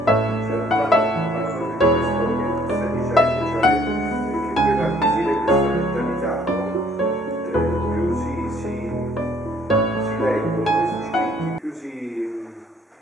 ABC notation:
X:1
M:2/4
L:1/16
Q:1/4=63
K:A
V:1 name="Upright piano"
[Ace]3 f [Ace]4 | [EGc]4 d2 e2 | f4 g2 a2 | [^EGc]4 d2 c2 |
[EGB]6 d2 | c4 g2 f2 |]
V:2 name="Upright piano"
[A,,,A,,] A, C E A, E, C E | [E,,,E,,] G, B, E G, B,, B, E | D,, G, B, E C,, E, A, E | C,, ^E, B, C F,, F, A, C |
[E,,,E,,] G, B, E G, B,, B, E | [A,,,A,,] A, [CE] E,2 A, [CE] E, |]